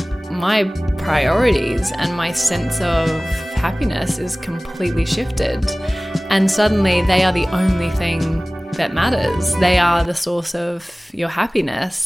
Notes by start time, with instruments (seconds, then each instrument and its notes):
Already playing: fingered electric bass E2, tonewheel organ G3 D4 F#4
0.11 kick
0.24 closed hi-hat
0.49 closed hi-hat
0.75 fingered electric bass E2, closed hi-hat
0.88 kick
1.01 harmonica D5, high tom
1.14 fingered electric bass B1, mid tom
1.26 harmonica B4, mid tom
1.40 floor tom
1.52 fingered electric bass A1, tonewheel organ B3 C4 G4, harmonica E5, kick, closed hi-hat
1.78 kick, closed hi-hat
1.82 harmonica A5
2.03 snare, closed hi-hat
2.29 closed hi-hat
2.33 harmonica E5
2.54 fingered electric bass A1, closed hi-hat
2.59 harmonica E5
2.80 closed hi-hat
2.93 kick
3.06 snare, closed hi-hat
3.19 fingered electric bass E2
3.31 kick, closed hi-hat
3.57 fingered electric bass A1, kick, closed hi-hat
3.83 kick, closed hi-hat
4.08 snare, closed hi-hat
4.34 closed hi-hat
4.59 closed hi-hat
4.74 snare
4.85 fingered electric bass A1, snare, closed hi-hat
4.98 kick
5.11 snare, closed hi-hat
5.25 fingered electric bass B1
5.37 kick, closed hi-hat
5.62 fingered electric bass E1, tonewheel organ G3 D4 F#4, harmonica D5, kick, closed hi-hat
5.79 harmonica E5
5.88 kick, closed hi-hat
6.14 snare, closed hi-hat
6.40 closed hi-hat
6.56 harmonica D5
6.66 fingered electric bass E1, closed hi-hat
6.82 harmonica A4
6.91 harmonica B4, closed hi-hat
7.05 kick
7.17 harmonica A4, snare, closed hi-hat
7.31 fingered electric bass B1
7.43 kick, closed hi-hat
7.47 harmonica E4
7.69 fingered electric bass E1, kick, closed hi-hat
7.94 kick, closed hi-hat
8.20 snare, closed hi-hat
8.33 kick
8.46 closed hi-hat
8.72 snare
8.96 fingered electric bass E1, high tom
9.01 harmonica G4
9.14 harmonica A4
9.23 mid tom
9.27 harmonica B4
9.36 fingered electric bass E2, mid tom
9.40 harmonica D5
9.48 floor tom
9.53 harmonica B4
9.62 floor tom
9.74 fingered electric bass C2, tonewheel organ B2 D4 E4, kick, closed hi-hat, crash
9.79 harmonica C5
10.00 kick, closed hi-hat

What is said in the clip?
my priorities and my sense of happiness is completely shifted. And suddenly they are the only thing that matters. They are the source of your happiness.